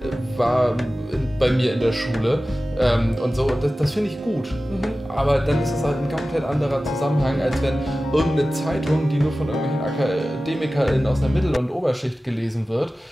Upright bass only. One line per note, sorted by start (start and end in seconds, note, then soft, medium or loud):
0.12 0.39 G#1 medium
0.45 1.01 G#1 medium
1.13 1.48 G#1 medium
1.47 1.74 G#2 medium
1.81 2.08 G#1 medium
2.15 2.42 C2 medium
2.49 2.76 F#1 medium
2.82 3.09 G#1 medium
3.32 3.60 G#1 medium
3.83 4.38 G#1 medium
4.50 5.06 A#1 medium
5.17 5.51 G#1 medium
5.51 5.79 A#1 medium
5.84 6.39 A#1 medium
6.52 6.80 A#1 medium
6.86 7.13 A#2 medium
7.19 7.47 A#1 medium
7.52 7.80 C#2 medium
7.86 8.14 C#2 medium
8.20 8.47 D#2 loud
8.70 8.97 D#2 medium
9.21 9.48 D#2 medium
10.87 11.42 C#2 loud